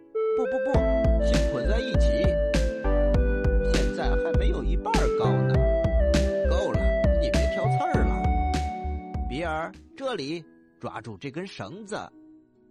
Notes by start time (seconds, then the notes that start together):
0.15 A4
0.45 C5
0.74 A1 A3 C4 E4 A4 E5, kick
1.04 A1, kick
1.19 A1 D5
1.34 A1, snare
1.64 A1 C5
1.94 A1 D5, kick
2.24 A1, kick
2.54 A1 C5, snare
2.84 G1 G3 B3 D4 G4 D5
3.14 B4, kick
3.44 G1, kick
3.59 G1 B4
3.74 G1, snare
4.04 G1 B4
4.34 G1, kick
4.64 G1
4.94 G1 A4, snare
5.24 C3 G3 C4 E4 G4 C5
5.54 E5, kick
5.84 C2, kick
5.99 C2 D5
6.14 C2, snare
6.44 C2 C5
6.74 C2 E5, kick
7.04 C2 D5, kick
7.34 C2 E5, snare
7.64 C3 F#5
7.94 D2 F#3 A3 D4 F#4, kick
8.24 D2, kick
8.39 D2
8.54 D2, snare
8.84 D2
9.14 D2, kick
9.44 D2
9.74 D2, snare
10.04 D3